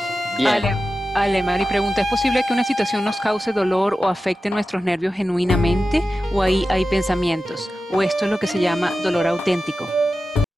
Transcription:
Already playing: F5
0.02 F4
0.09 F4
0.15 F4, darbuka ka
0.25 F4
0.33 F4
0.40 F4
0.47 F4
0.62 G1 G4 G5, darbuka dum
1.12 darbuka ka
1.60 darbuka tek
2.08 G#5
2.31 G5
2.58 darbuka ka
2.86 G#5
3.07 G5, darbuka tek
3.55 darbuka ka
3.79 darbuka ka
4.03 darbuka tek
4.52 darbuka tek
4.77 darbuka ka
5.02 darbuka ka
5.43 G3
5.50 G1 G#3 G#4, riq, darbuka dum
5.99 riq
6.23 A#4
6.47 C4 C5, riq, darbuka tek
6.54 A#4
6.61 C4 C5
6.71 darbuka ka
7.44 A#3 A#4, darbuka ka
7.52 C5
7.58 A#3 A#4
7.93 D4 D5, darbuka tek
8.42 D#4 D#5, riq
8.48 F5
8.56 D#4 D#5
8.67 riq, darbuka ka
8.90 riq, darbuka tek
9.14 D4 D5
9.39 riq, darbuka tek
9.64 riq, darbuka ka
9.80 C4
9.87 D4, riq, darbuka ka
10.12 D#5
10.36 G1 D4 D5, riq, darbuka dum

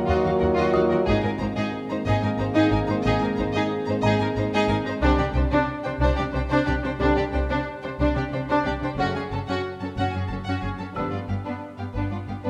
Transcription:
Already playing: D#3 F#3 A#3 F4
0.06 D#2 F4 F#4 D#5
0.22 D#2 F#4 F5
0.39 D#2 F#4 A#4 F#5
0.54 D#2 F4 D#5
0.59 F#4
0.72 D#2 F#4 D#5 F5 D#6
0.76 F#4
0.89 D#2 F#4 A#4 F#5
1.05 G#1 G#2 D#3 A#3 C4 D#4 G#4 D#5
1.23 G#2 D#4 A#4 G#5
1.38 G#1 G#2 D#4 C5 A#5
1.56 G#2 D#4 G#4 D#5
1.90 G#2 D#4 C5 A#5
2.06 G#1 G#2 D#4 G#4 D#5
2.22 G#2 D#4 A#4 G#5
2.38 G#1 G#2 D#4 C5 A#5
2.54 G#2 D#4 G#4 D#5
2.71 G#1 G#2 D#4 A#4 G#5
2.87 G#2 D#4 C5 A#5
3.02 G#1 G#2 D#4 G#4 D#5
3.18 G#2 A#4 G#5
3.22 D#4
3.36 G#1 G#2 D#4 C5 A#5
3.52 G#2 D#4 G#4 D#5
3.85 G#2 C5 A#5
3.90 D#4
4.01 G#1 G#2 G#4 D#5 A#5
4.06 D#4
4.19 G#2 D#4 A#4 G#5
4.36 G#1 G#2 D#4 C5 A#5
4.53 G#2 D#4 G#4 D#5
4.68 G#1 G#2 D#4 A#4 G#5
4.84 G#2 D#4 C5 A#5
5.00 C2 C3 D3 G3 C4 D4 G4 C5
5.18 C3 D4 G4 D5
5.34 C2 C3 D4 C5 G5
5.50 C3 D4 C5
5.84 C3 D4 C5 G5
6.00 C2 C3 D4 C5
6.16 C3 D4 G4 D5
6.33 C2 C3 D4 C5 G5
6.49 C3 D4 C5
6.67 C2 C3 D4 G4 D5
6.83 C3 D4 C5 G5
6.99 C2 C3 D3 G3 C4 D4 G4 C5
7.16 C3 D4 G4 D5
7.32 C2 C3 D4 C5 G5
7.49 C3 D4 C5
7.82 C3 D4 C5 G5
7.99 C2 C3 D4 C5
8.15 C3 D4 G4 D5
8.31 C2 C3 D4 C5 G5
8.48 C3 D4 C5
8.65 C2 C3 D4 G4 D5
8.81 C3 D4 C5 G5
8.97 F#1 F#2 C#3 F#3 A3 C#4 F#4 G#4 F#5
9.14 F#2 C#4 G#4 G#5
9.31 F#1 F#2 C#4 A4 A5
9.47 F#2 C#4 F#4 F#5
9.80 F#2 C#4 A4 A5
9.96 F#1 F#2 C#4 F#4 F#5
10.11 F#2 C#4 G#5
10.17 G#4
10.28 F#1 F#2 A5
10.32 C#4 A4
10.44 F#2 F#5
10.48 C#4 F#4
10.62 F#1 F#2 C#4 G#4 G#5
10.78 F#2 A4 A5
10.82 C#4
10.93 G1 G2 D3 F3 B3 D4 G4 B4 E6
10.98 B3
11.11 G2 B3 F4 D5
11.28 G1 G2 B3 G4 F5
11.44 G2 B3 D4 B4
11.77 G2 B3 G4 F5
11.93 G1 G2 D4 B4
11.97 B3
12.10 G2 B3 F4 D5
12.27 G1 G2 B3 G4 F5
12.43 G2 B3 D4 B4

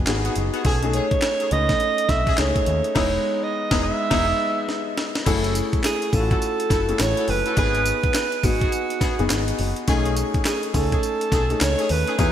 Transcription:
Already playing: B3 D#4 F#4 G4 G#4
0.07 G#1 B3 D#4 F#4 G#4, snare, clap, closed hi-hat
0.25 B3 F#4 G#4, closed hi-hat
0.36 F#1, closed hi-hat
0.53 B3 F#4 G#4, closed hi-hat
0.64 B1 A3 C#4 D#4 G#4 A4, kick, closed hi-hat
0.82 A3 C#4 D#4 G#4, closed hi-hat
0.93 A3 C#4 D#4 G#4 C#5, closed hi-hat
1.11 kick, closed hi-hat
1.22 snare, clap, closed hi-hat
1.40 A3 C#4 D#4 G#4, closed hi-hat
1.51 C#2 A3 C#4 D#4 B4 D#5, closed hi-hat
1.69 kick, snare, closed hi-hat
1.80 closed hi-hat
1.98 closed hi-hat
2.09 B1 E5, kick, snare, closed hi-hat
2.27 A3 C#4 D#4 G#4, kick, closed hi-hat
2.38 C#2 A3 C#4 D#4 G#4 C#5, snare, clap, closed hi-hat
2.56 kick, closed hi-hat
2.66 D#2, closed hi-hat
2.84 closed hi-hat
2.95 E1 G#3 B3 D#4 E4 G#4 C#5, kick, snare, crash
3.44 D#5
3.71 E1 G#3 B3 D#4 E4 G#4, kick, snare
3.83 E5
4.11 E1 G#3 B3 D#4 E4 G#4, kick, snare, crash
4.69 snare
4.98 snare
5.15 snare
5.26 F#1 A3 C#4 E4 F#4 G#4 A4, kick, closed hi-hat, crash, tambourine
5.44 closed hi-hat
5.55 closed hi-hat, tambourine
5.73 kick, closed hi-hat
5.84 G#4, snare, clap, closed hi-hat, tambourine
6.02 closed hi-hat
6.13 A1 A3 C#4 E4 F4 A4, kick, open hi-hat, tambourine
6.20 F#4
6.30 E4 F#4 A4, kick, closed hi-hat
6.42 closed hi-hat, tambourine
6.60 closed hi-hat
6.70 F#1 E4 F#4 A4, kick, snare, closed hi-hat, tambourine
6.88 A3 C#4 E4 G#4, closed hi-hat
6.99 A1 C#5, snare, clap, closed hi-hat, tambourine
7.17 E4 F#4 A4, closed hi-hat
7.28 F#1 B4, open hi-hat
7.46 E4 F#4 A4, closed hi-hat
7.57 G#1 B3 D#4 F#4 G#4 B4, kick, closed hi-hat, tambourine
7.75 closed hi-hat
7.86 closed hi-hat, tambourine
8.03 kick, closed hi-hat
8.14 snare, clap, closed hi-hat, tambourine
8.32 closed hi-hat
8.43 G#1 B3 D#4 F#4 G#4, kick, open hi-hat, tambourine
8.61 B3 F#4 G#4, kick, closed hi-hat
8.72 closed hi-hat, tambourine
8.90 closed hi-hat
9.01 B3 F#4 G#4, muted picked electric bass stroke, kick, snare, closed hi-hat, tambourine
9.19 F#1 B3 D#4 F#4 G#4, closed hi-hat
9.30 G#1, snare, clap, closed hi-hat, tambourine
9.48 closed hi-hat
9.59 F#1, open hi-hat
9.76 closed hi-hat
9.87 B1 A3 C#4 D#4 G#4, kick, closed hi-hat, tambourine
10.05 closed hi-hat
10.16 closed hi-hat, tambourine
10.34 kick, closed hi-hat
10.45 G#4, snare, clap, closed hi-hat, tambourine
10.63 closed hi-hat
10.70 A3 G#4, kick, open hi-hat
10.74 C#2 C#4 D#4 A4 G#5, tambourine
10.92 A3 C#4 D#4 G#4, kick, closed hi-hat
11.03 closed hi-hat, tambourine
11.21 closed hi-hat
11.32 B1 A3 C#4 D#4 G#4, kick, snare, closed hi-hat, tambourine
11.50 A3 C#4 D#4 G#4, closed hi-hat
11.61 C#2 C#5, snare, clap, closed hi-hat, tambourine
11.78 A3 C#4 D#4 G#4, closed hi-hat
11.89 D#2 B4, open hi-hat
12.07 A3 C#4 D#4 G#4, closed hi-hat
12.18 E2 B3 D#4 E4 F#4 G#4 B4, kick, closed hi-hat, tambourine

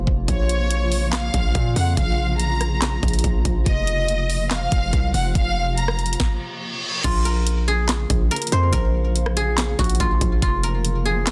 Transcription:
Already playing: C3 F3 A#3 F4
0.07 F1, kick
0.28 A#1 C#3 C#5, kick, closed hi-hat
0.49 closed hi-hat
0.71 closed hi-hat
0.92 open hi-hat
1.12 F5, snare, clap, closed hi-hat
1.34 A#1, kick, closed hi-hat
1.55 A#2, kick, closed hi-hat
1.76 F2 F#5, open hi-hat
1.97 A#1 F5, kick, closed hi-hat
2.39 A#5, closed hi-hat
2.61 cross-stick, closed hi-hat
2.82 snare, clap, closed hi-hat
3.03 A#1, kick, closed hi-hat
3.08 closed hi-hat
3.13 closed hi-hat
3.19 closed hi-hat
3.24 A#1, kick, closed hi-hat
3.45 A#1, kick, closed hi-hat
3.66 F1 C3 F3 F4 D#5, kick, closed hi-hat
3.87 closed hi-hat
4.08 closed hi-hat
4.30 open hi-hat
4.51 F5, snare, clap, closed hi-hat
4.72 F1, kick, closed hi-hat
4.93 C2, kick, closed hi-hat
5.14 F1 F#5, open hi-hat
5.35 F1 F5, kick, closed hi-hat
5.77 A#5, closed hi-hat
5.88 cross-stick
5.99 closed hi-hat
6.06 closed hi-hat
6.13 closed hi-hat
6.20 kick, snare, reverse cymbal
7.04 A#1 C#3 F3 A#3 F4, kick, closed hi-hat, crash
7.25 A#4, closed hi-hat
7.47 closed hi-hat
7.68 G#4
7.89 snare, clap, closed hi-hat
8.10 A#1, kick, closed hi-hat
8.31 A#4, closed hi-hat
8.36 closed hi-hat
8.42 closed hi-hat
8.47 closed hi-hat
8.52 F2 C5, closed hi-hat
8.72 A#1 A#4, kick, closed hi-hat
9.16 closed hi-hat
9.26 cross-stick
9.37 G#4, closed hi-hat
9.58 snare, clap, closed hi-hat
9.79 A#1 F#4, kick, closed hi-hat
9.84 closed hi-hat
9.89 closed hi-hat
9.95 closed hi-hat
10.00 A#1 F4, kick, closed hi-hat
10.21 A#1, kick, closed hi-hat
10.42 F1 C3 F4, kick, closed hi-hat
10.63 A#4, closed hi-hat
10.85 closed hi-hat
11.05 G#4
11.27 snare, clap, closed hi-hat

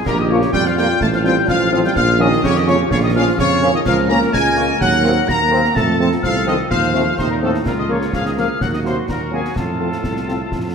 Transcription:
0.05 A#1 A#2 G4 A#4 A#5, concert bass drum, snare, crash
0.18 D#3 D#5 D#6
0.29 C#3 F3 A#3 F4 C#5 C#6
0.42 snare
0.53 F2 G3 F4 G5 G6, concert bass drum, snare
0.65 F3 F5 F6, snare
0.77 F3 G3 A#3 F4 G5 G6, snare
1.01 A1 A3 A5 A6, concert bass drum, snare
1.12 F3 F5 F6, snare
1.24 F3 G3 C4 F4 G5 G6, snare
1.47 A1 F3 F4 F5 F6, concert bass drum, snare
1.72 F3 C4 F4 F5 F6
1.83 G3 G5 G6, snare
1.94 A#1 F3 F5 F6, concert bass drum, snare
2.18 D#3 F3 A#3 C#4 F4 D#5 D#6
2.32 snare
2.43 F2 C#3 G4 C#5 C#6, concert bass drum, snare
2.55 D#3 D#5 D#6, snare
2.67 C#3 F3 A#3 C#4 F4 C#5 C#6, snare
2.91 A#1 C#3 F4 C#5 C#6, concert bass drum, snare
3.02 D#3 D#5 D#6
3.14 F3 A#3 C#4 F4 F5 F6
3.38 F2 C#3 C#5 C#6, concert bass drum, snare
3.62 F3 A#3 C#4 F4
3.73 D#3 D#5 D#6
3.85 C#2 F3 A#4 F5 F6, concert bass drum, snare, crash
4.09 A#3 C#4 A#4 A#5 A#6
4.22 snare
4.33 C#2 G#3 G#5 G#6, concert bass drum, snare
4.46 snare
4.55 A#3 C#4 A#4, snare
4.80 D#2 F#3 F#5 F#6, concert bass drum, snare
4.93 snare
5.03 A#3 C4 F#4 A#4, snare
5.28 D#2 A#3 A#5 A#6, concert bass drum, snare
5.51 A#3 C4 F#4 A#4
5.64 snare
5.75 F2 A3 A4 A5 A6, concert bass drum, snare
5.99 F3 A3 C4 F4 A4 A5 A6
6.12 snare
6.23 C2 F3 A4 F5 F6, concert bass drum, snare
6.36 snare
6.46 D#3 F3 C4 F4 A4 D#5 D#6, snare
6.70 D#2 F3 C5 F5 F6, concert bass drum, snare
6.83 snare
6.94 F3 A3 C4 F4 A4, snare
7.18 D#2 C3 D#4 C5 C6, concert bass drum, snare
7.30 A#2 A#4 A#5
7.42 A2 F3 A3 C4 F4 A4 A5
7.54 snare
7.65 C#2 A#2 F4 A#4 A#5, concert bass drum, snare, crash
7.77 D#3 D#5 D#6
7.88 C#3 F3 A#3 F4 A#4 C#5
7.92 C#6
8.02 snare
8.13 C#2 F3 G#4 F5 F6, concert bass drum, snare
8.25 D#3 D#5 D#6, snare
8.36 F3 A#3 F4 A#4 F5 F6, snare
8.60 D#2 F#3 F#4 F#5 F#6, concert bass drum, snare
8.72 D#3 D#5 D#6, snare
8.83 C3 F#3 A#3 C4 F#4 A#4 C5 C6, snare
9.08 D#2 A#2 F#4 A#4 A#5, concert bass drum, snare
9.31 G#2 F#3 A#3 C4 F#4 G#4 A#4 G#5
9.45 snare
9.55 F2 A2 F4 A4 A5, concert bass drum, snare
9.79 F3 C4 F4 A4
9.92 snare
10.03 C2, concert bass drum, snare
10.16 snare
10.26 F3 C4 F4 A4, snare
10.51 F2, concert bass drum, snare

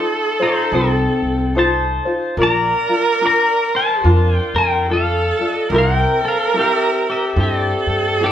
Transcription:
Already playing: D#4 F4 A4 C5 D#5
0.40 D#4 F4 C5
0.72 C2 C4 D#4 F4 A4 C5
1.22 C2
1.55 D#4 F4 A4 C5
1.59 A5
2.05 D#4 F4 C5
2.37 A#1 D4 F4 A#4
2.42 D5 A#5
2.89 D4 F4
3.00 A5
3.21 D4 F4 A#4
3.26 D5 A#5
3.75 C5 A5
4.04 F2 D4 F4 A#4
4.36 G5
4.54 F2 A#4
4.58 G5
4.86 D4 F4 A4
4.90 A4 F5
5.39 D4 F4 A4
5.53 D#5
5.69 C2 C4 E4 G4 A#4
5.73 A#4
5.78 F#5
5.96 G5
6.24 C4 A4 F5
6.54 C4 E4 G4 A#4
6.59 G4 F5
6.73 E5
7.10 G4 E5
7.36 G2 C4 E4 G4 A4
7.41 G4 D5
7.87 G2
8.20 C4 E4 G4
8.24 G4 D5

